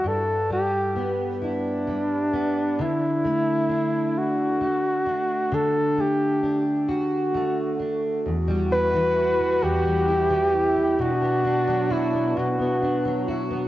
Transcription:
<<
  \new Staff \with { instrumentName = "Flugelhorn" } { \time 6/8 \key d \mixolydian \tempo 4. = 44 a'8 g'8 r8 d'4. | e'4. fis'4. | a'8 g'8 r8 fis'4 r8 | r8 b'4 g'4. |
fis'4 e'8 fis'4 r8 | }
  \new Staff \with { instrumentName = "French horn section" } { \time 6/8 \key d \mixolydian r2. | r2. | r2. | fis'2~ fis'8 e'8 |
d'2 r8 e'8 | }
  \new Staff \with { instrumentName = "Steel-string acoustic guitar" } { \time 6/8 \key d \mixolydian g,8 g8 b8 e'8 g8 b8 | d8 a8 d'4 a8 d'8 | d8 a8 d'8 fis'8 a8 d'8 | e,16 g16 e'16 e8 g16 e,16 g16 e'16 e8 g16 |
b,16 b16 d'16 fis16 fis'16 b16 b,16 b16 d'16 fis16 fis'16 b16 | }
>>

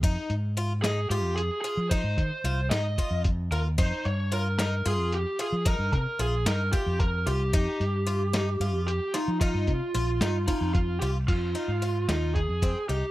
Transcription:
<<
  \new Staff \with { instrumentName = "Lead electric guitar" } { \time 7/8 \key f \minor \tempo 4 = 112 r4. aes'8 g'8 aes'8 aes'8 | c''4. ees''4 r8 bes'8 | c''8 des''8 bes'8 bes'8 aes'8 g'8 aes'8 | bes'8 bes'8 aes'8 bes'8 g'8 bes'8 g'8~ |
g'2~ g'8 g'8 ees'8 | f'2 ees'8 f'8 g'8 | f'4. f'8 aes'4 g'8 | }
  \new Staff \with { instrumentName = "Twelve-string acoustic guitar" } { \time 7/8 \key f \minor ees'4 f'8 ees'8 f'4 f'8 | ees'4 f'8 ees'8 f'4 f'8 | ees'4 f'8 ees'8 f'4 f'8 | ees'4 f'8 ees'8 f'4 f'8 |
ees'4 f'8 ees'8 f'4 f'8 | ees'4 f'8 ees'8 f'4 f'8 | r8 ees'8 f'8 ees'4 c'8 ees'8 | }
  \new Staff \with { instrumentName = "Fretless electric bass" } { \clef bass \time 7/8 \key f \minor f,16 r16 aes,4. aes,16 f,8 r8 f16~ | f16 aes,16 ees16 r16 c,8 aes,8 r16 f,8. ees,8 | f,16 r16 g,4. g,16 f,8 r8 f16~ | f16 g,16 c16 r16 bes,,8 g,8 r16 f,8. c,8 |
f,16 r16 g,4. g,16 f,8 r8 f16~ | f16 g,16 c16 r16 bes,,8 g,8 r16 f,8. c,8 | f,8 r16 aes,8. ees,8. f,8 r16 c,16 r16 | }
  \new DrumStaff \with { instrumentName = "Drums" } \drummode { \time 7/8 <hh bd>8 hh8 hh8 <hh sn>8 hh8 hh8 hh8 | <hh bd>8 <hh bd>8 <hh sn>8 <hh sn>8 <hh bd>8 <hh bd>8 hh8 | <hh bd>8 hh8 hh8 <hh sn>8 hh8 hh8 hh8 | <hh bd>8 <hh bd>8 hh8 <hh sn>8 <hh bd>8 <hh bd>8 hh8 |
<hh bd>8 <hh sn>8 hh8 <hh sn>8 <hh sn>8 hh8 <hh sn>8 | <hh bd>8 <hh bd>8 <hh sn>8 <hh sn>8 <hh bd>8 <hh bd>8 <hh sn>8 | <cymc hh bd>8 hh8 hh8 <hh sn>8 <hh bd>8 <hh bd sn>8 hh8 | }
>>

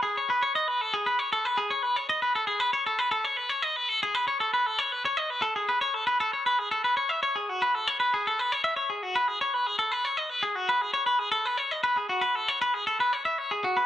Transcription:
\new Staff \with { instrumentName = "Clean electric guitar" } { \time 6/8 \key fis \dorian \tempo 4. = 78 gis'16 cis''16 b'16 cis''16 dis''16 b'16 a'16 gis'16 b'16 cis''16 a'16 b'16 | gis'16 cis''16 b'16 cis''16 dis''16 b'16 a'16 gis'16 b'16 cis''16 a'16 b'16 | a'16 cis''16 b'16 cis''16 dis''16 b'16 a'16 gis'16 b'16 cis''16 a'16 b'16 | a'16 cis''16 b'16 cis''16 dis''16 b'16 a'16 gis'16 b'16 cis''16 a'16 b'16 |
a'16 cis''16 b'16 gis'16 a'16 b'16 cis''16 e''16 cis''16 gis'16 fis'16 b'16 | a'16 cis''16 b'16 gis'16 a'16 b'16 cis''16 e''16 cis''16 gis'16 fis'16 b'16 | gis'16 cis''16 b'16 gis'16 a'16 b'16 cis''16 dis''16 b'16 gis'16 fis'16 b'16 | gis'16 cis''16 b'16 gis'16 a'16 b'16 cis''16 dis''16 b'16 gis'16 fis'16 b'16 |
a'16 cis''16 b'16 gis'16 a'16 b'16 cis''16 e''16 cis''16 gis'16 fis'16 b'16 | }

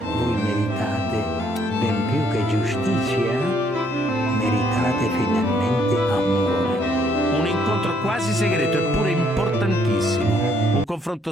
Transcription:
<<
  \new Staff \with { instrumentName = "Violin" } { \time 4/4 \key c \mixolydian \tempo 4 = 88 a''8 g''8 e''4 f''16 g''16 a''16 f''4~ f''16 | e''4 d''8 c''2~ c''8 | d''2 e''4 c''4 | \key a \minor e''2 d''16 c''16 d''16 e''16 f''4 | }
  \new Staff \with { instrumentName = "Violin" } { \time 4/4 \key c \mixolydian c''4 g'4 a'2 | g'4 g'4 a'16 e'16 f'16 g'16 a'8 a'8 | b'2 g'2 | \key a \minor r1 | }
  \new Staff \with { instrumentName = "Viola" } { \time 4/4 \key c \mixolydian c'8 d'8 c'8 bes8 a4 c'16 d'16 e'16 f'16 | c'8 g'8 f'8 e'16 d'16 c'8 b8 c'16 d'16 c'16 a16 | b8 d'16 e'16 d'8 c'16 b16 c'8 d'8 e'4 | \key a \minor e'16 f'16 g'16 a'4~ a'16 f'4 d'4 | }
  \new Staff \with { instrumentName = "Cello" } { \clef bass \time 4/4 \key c \mixolydian e,8 g,16 a,16 g,8 f,16 e,16 f,8 g,8 a,4 | g,16 a,16 b,16 c4~ c16 a,4 f,4 | g,8 a,8 g,8 f,8 e,4 g,16 a,16 b,16 c16 | \key a \minor a,8 e8 d8 c16 b,16 a,8 g,8 a,16 b,16 a,16 g,16 | }
>>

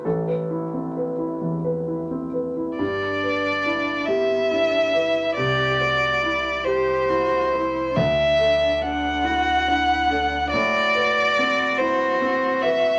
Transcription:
<<
  \new Staff \with { instrumentName = "Violin" } { \time 6/8 \key g \major \tempo 4. = 47 r2. | d''4. e''4. | d''4. c''4. | e''4 fis''2 |
d''4. c''4 e''8 | }
  \new Staff \with { instrumentName = "Cello" } { \time 6/8 \key g \major r2. | d'4. b8 d'8 e'8 | g'8 fis'8 e'8 g'8 fis'8 e'8 | d'4. fis'8 e'8 d'8 |
fis'2. | }
  \new Staff \with { instrumentName = "Grand piano" } { \time 6/8 \key g \major << { a'2~ a'8 r8 | r2. | r2. | r2. |
r2. | } \\ { a,,16 b'16 e'16 c'16 b'16 e'16 e,16 b'16 e'16 c'16 b'16 e'16 | g,8 b'8 e'8 g'8 e'8 b'8 | c,8 c''8 e'8 g'8 e'8 c''8 | d,8 a'8 d'8 e'8 d'8 a'8 |
a,8 b'8 c'8 e'8 c'8 b'8 | } >> }
  \new Staff \with { instrumentName = "Sub bass" } { \clef bass \time 6/8 \key g \major r2. | g,,2. | c,2. | d,2. |
a,,2. | }
>>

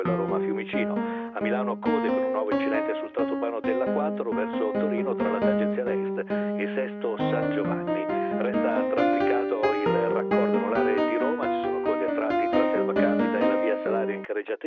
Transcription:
<<
  \new Staff \with { instrumentName = "Grand piano" } { \time 4/4 \key c \phrygian \tempo 4 = 67 f16 g8 aes16 bes8 aes8 bes16 c'8 des'16 ees'8 des'8 | c'16 aes8 bes16 c'16 aes16 g16 bes16 aes8 g8 aes4 | c'16 d'8 ees'16 f'8 ees'8 f'16 g'8 aes'16 bes'8 aes'8 | g'16 ees'8 f'16 g'16 ees'16 d'16 f'16 ees'8 d'8 ees'4 | }
  \new Staff \with { instrumentName = "Grand piano" } { \clef bass \time 4/4 \key c \phrygian r1 | r1 | ees8 f8 g16 aes16 bes16 c'16 d'4 f16 g16 aes16 bes16 | b8 b4. c'16 g16 aes16 bes16 c'8 g8 | }
>>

